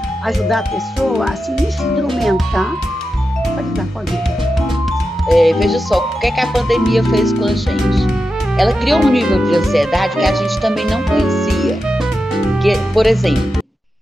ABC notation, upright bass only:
X:1
M:4/4
L:1/8
Q:"Swing" 1/4=194
K:Flyd
V:1 name="Upright bass" clef=bass
F,,2 G,,2 _A,,2 _E,,2 | E,,2 D,,2 _E,,2 C,,2 | D,,2 E,,2 C,,2 A,,,2 | G,,,2 _B,,,2 C,,2 _D,,2 |
F,,2 G,,2 F,,2 _E,,2 | D,,2 (3C,, A,,, F,,, B,,,2 A,,,2 | [K:Clyd] G,,, z B,,,2 G,,,2 B,,,2 | (3D,, C,, _A,,, =F,,2 G,,2 _A,, z |
C,2 _B,,2 _E,,2 =F,,2 | F,,2 E,,2 B,,,2 G,,,2 | E,,,2 F,,,2 B,,,2 D,,2 |]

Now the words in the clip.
ajudar a pessoa a se instrumentar para lidar com a vida é, veja só, o que, é que a pandemia fez com a gente? Ela criou um nível de ansiedade que a gente também não conhecia. Que, por exemplo,